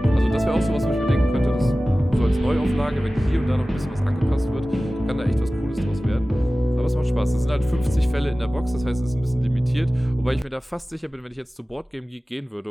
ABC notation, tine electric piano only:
X:1
M:4/4
L:1/8
Q:1/4=115
K:Bm
V:1 name="Tine electric piano"
[A,CEA]4 [B,DFB]4 | [B,GA]8 | [CEA]8 | [DFB]8- |
[DFB]8 |]